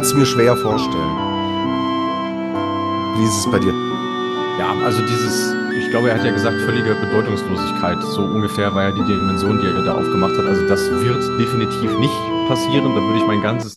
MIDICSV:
0, 0, Header, 1, 5, 480
1, 0, Start_track
1, 0, Tempo, 910470
1, 376, Time_signature, 3, 2, 24, 8
1, 3254, Tempo, 934579
1, 4214, Tempo, 956938
1, 5654, Tempo, 918836
1, 7072, End_track
2, 0, Start_track
2, 0, Title_t, "Tin whistle"
2, 0, Program_c, 0, 75
2, 0, Note_on_c, 0, 88, 96
2, 372, Note_on_c, 0, 84, 89
2, 380, Note_off_c, 0, 88, 0
2, 586, Note_off_c, 0, 84, 0
2, 586, Note_on_c, 0, 84, 54
2, 621, Note_on_c, 0, 83, 80
2, 629, Note_off_c, 0, 84, 0
2, 873, Note_on_c, 0, 84, 101
2, 881, Note_off_c, 0, 83, 0
2, 1208, Note_off_c, 0, 84, 0
2, 1343, Note_on_c, 0, 84, 96
2, 1827, Note_on_c, 0, 86, 110
2, 1835, Note_off_c, 0, 84, 0
2, 2527, Note_on_c, 0, 88, 89
2, 2535, Note_off_c, 0, 86, 0
2, 2773, Note_on_c, 0, 90, 109
2, 2781, Note_off_c, 0, 88, 0
2, 3011, Note_on_c, 0, 93, 108
2, 3019, Note_off_c, 0, 90, 0
2, 3248, Note_off_c, 0, 93, 0
2, 3251, Note_on_c, 0, 91, 109
2, 3808, Note_off_c, 0, 91, 0
2, 3975, Note_on_c, 0, 88, 83
2, 4213, Note_on_c, 0, 86, 87
2, 4220, Note_off_c, 0, 88, 0
2, 4698, Note_on_c, 0, 88, 91
2, 4706, Note_off_c, 0, 86, 0
2, 4925, Note_on_c, 0, 90, 53
2, 4933, Note_off_c, 0, 88, 0
2, 4945, Note_on_c, 0, 88, 88
2, 4952, Note_off_c, 0, 90, 0
2, 5156, Note_on_c, 0, 86, 62
2, 5163, Note_off_c, 0, 88, 0
2, 5185, Note_on_c, 0, 88, 102
2, 5192, Note_off_c, 0, 86, 0
2, 5431, Note_on_c, 0, 90, 83
2, 5438, Note_off_c, 0, 88, 0
2, 5663, Note_on_c, 0, 88, 87
2, 5671, Note_off_c, 0, 90, 0
2, 6140, Note_off_c, 0, 88, 0
2, 6147, Note_on_c, 0, 84, 88
2, 6345, Note_off_c, 0, 84, 0
2, 6345, Note_on_c, 0, 84, 58
2, 6382, Note_on_c, 0, 83, 86
2, 6390, Note_off_c, 0, 84, 0
2, 6623, Note_on_c, 0, 84, 105
2, 6631, Note_off_c, 0, 83, 0
2, 6958, Note_off_c, 0, 84, 0
2, 7072, End_track
3, 0, Start_track
3, 0, Title_t, "Cello"
3, 0, Program_c, 1, 42
3, 0, Note_on_c, 1, 67, 95
3, 380, Note_on_c, 1, 64, 98
3, 388, Note_off_c, 1, 67, 0
3, 1816, Note_off_c, 1, 64, 0
3, 1819, Note_on_c, 1, 66, 109
3, 3249, Note_on_c, 1, 67, 103
3, 3257, Note_off_c, 1, 66, 0
3, 4452, Note_off_c, 1, 67, 0
3, 4691, Note_on_c, 1, 67, 101
3, 6129, Note_on_c, 1, 64, 101
3, 6137, Note_off_c, 1, 67, 0
3, 7072, Note_off_c, 1, 64, 0
3, 7072, End_track
4, 0, Start_track
4, 0, Title_t, "Upright piano"
4, 0, Program_c, 2, 0
4, 0, Control_c, 2, 64, 127
4, 0, Note_on_c, 2, 40, 58
4, 0, Note_on_c, 2, 47, 51
4, 0, Note_on_c, 2, 52, 44
4, 0, Note_on_c, 2, 55, 47
4, 354, Note_off_c, 2, 40, 0
4, 354, Note_off_c, 2, 55, 0
4, 356, Note_off_c, 2, 52, 0
4, 357, Note_off_c, 2, 47, 0
4, 370, Note_on_c, 2, 36, 65
4, 382, Control_c, 2, 64, 0
4, 463, Control_c, 2, 64, 127
4, 614, Note_on_c, 2, 43, 54
4, 864, Note_on_c, 2, 48, 43
4, 1096, Note_on_c, 2, 52, 48
4, 1329, Note_off_c, 2, 43, 0
4, 1337, Note_on_c, 2, 43, 57
4, 1791, Note_off_c, 2, 36, 0
4, 1792, Note_off_c, 2, 52, 0
4, 1797, Note_off_c, 2, 48, 0
4, 1801, Note_off_c, 2, 43, 0
4, 1823, Control_c, 2, 64, 0
4, 1823, Note_on_c, 2, 47, 70
4, 1930, Control_c, 2, 64, 127
4, 2060, Note_on_c, 2, 54, 54
4, 2296, Note_on_c, 2, 62, 51
4, 2534, Note_on_c, 2, 66, 48
4, 2768, Note_off_c, 2, 54, 0
4, 2776, Note_on_c, 2, 54, 57
4, 3232, Note_off_c, 2, 62, 0
4, 3232, Note_off_c, 2, 66, 0
4, 3237, Note_off_c, 2, 47, 0
4, 3241, Note_off_c, 2, 54, 0
4, 3255, Note_on_c, 2, 43, 66
4, 3260, Control_c, 2, 64, 0
4, 3347, Control_c, 2, 64, 127
4, 3483, Note_on_c, 2, 50, 45
4, 3729, Note_on_c, 2, 59, 42
4, 3968, Note_on_c, 2, 62, 45
4, 4199, Note_off_c, 2, 50, 0
4, 4206, Note_on_c, 2, 50, 47
4, 4676, Note_off_c, 2, 62, 0
4, 4677, Note_off_c, 2, 59, 0
4, 4678, Note_off_c, 2, 43, 0
4, 4679, Note_off_c, 2, 50, 0
4, 4688, Note_on_c, 2, 40, 62
4, 4704, Control_c, 2, 64, 0
4, 4784, Control_c, 2, 64, 127
4, 4934, Note_on_c, 2, 47, 47
4, 5172, Note_on_c, 2, 52, 46
4, 5418, Note_on_c, 2, 55, 46
4, 5642, Note_off_c, 2, 47, 0
4, 5649, Note_on_c, 2, 47, 54
4, 6109, Note_off_c, 2, 40, 0
4, 6110, Note_off_c, 2, 52, 0
4, 6114, Note_off_c, 2, 55, 0
4, 6118, Note_off_c, 2, 47, 0
4, 6134, Note_on_c, 2, 45, 64
4, 6141, Control_c, 2, 64, 0
4, 6222, Control_c, 2, 64, 127
4, 6373, Note_on_c, 2, 52, 50
4, 6609, Note_on_c, 2, 60, 56
4, 6850, Note_on_c, 2, 64, 55
4, 7072, Note_off_c, 2, 45, 0
4, 7072, Note_off_c, 2, 52, 0
4, 7072, Note_off_c, 2, 60, 0
4, 7072, Note_off_c, 2, 64, 0
4, 7072, End_track
5, 0, Start_track
5, 0, Title_t, "Ambient pad"
5, 0, Program_c, 3, 92
5, 0, Note_on_c, 3, 40, 69
5, 0, Note_on_c, 3, 47, 56
5, 0, Note_on_c, 3, 55, 72
5, 360, Note_off_c, 3, 47, 0
5, 361, Note_off_c, 3, 40, 0
5, 371, Note_on_c, 3, 64, 75
5, 373, Note_on_c, 3, 48, 72
5, 1793, Note_off_c, 3, 55, 0
5, 1798, Note_off_c, 3, 64, 0
5, 1799, Note_off_c, 3, 48, 0
5, 1826, Note_on_c, 3, 47, 73
5, 1830, Note_on_c, 3, 57, 61
5, 1830, Note_on_c, 3, 62, 78
5, 3239, Note_off_c, 3, 47, 0
5, 3245, Note_on_c, 3, 47, 69
5, 3247, Note_off_c, 3, 62, 0
5, 3247, Note_on_c, 3, 55, 68
5, 4684, Note_off_c, 3, 57, 0
5, 4696, Note_on_c, 3, 40, 65
5, 6110, Note_off_c, 3, 47, 0
5, 6120, Note_off_c, 3, 40, 0
5, 6142, Note_on_c, 3, 60, 72
5, 6143, Note_on_c, 3, 45, 68
5, 7072, Note_off_c, 3, 45, 0
5, 7072, Note_off_c, 3, 55, 0
5, 7072, Note_off_c, 3, 60, 0
5, 7072, End_track
0, 0, End_of_file